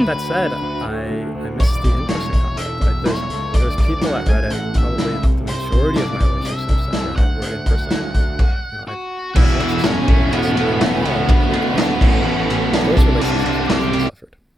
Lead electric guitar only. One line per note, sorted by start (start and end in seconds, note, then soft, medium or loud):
0.00 0.82 B4 medium
1.60 2.08 D5 medium
2.09 2.59 C#5 medium
2.57 3.07 E5 medium
3.06 3.55 C#5 medium
3.55 3.80 D5 medium
3.81 4.05 D5 medium
4.06 4.29 F#5 medium
4.29 4.53 G#5 medium
4.52 4.74 F#5 medium
4.78 5.22 E5 medium
5.49 5.94 C5 medium
5.97 6.47 D5 medium
6.46 7.14 E5 medium
7.16 8.82 F#5 medium
8.88 9.32 F#4 medium
8.88 9.36 F#5 medium
9.37 9.81 E4 medium
9.37 9.81 E5 loud
9.86 10.29 C#4 medium
9.86 10.35 C#5 medium
10.33 11.00 B3 medium
10.33 11.05 B4 medium
11.05 12.93 B3 medium
11.05 13.03 B4 loud
12.96 13.19 D4 medium
12.96 13.22 D5 loud
13.22 13.66 D4 medium
13.22 13.71 D5 loud
13.69 14.10 G4 medium
13.69 14.10 G5 loud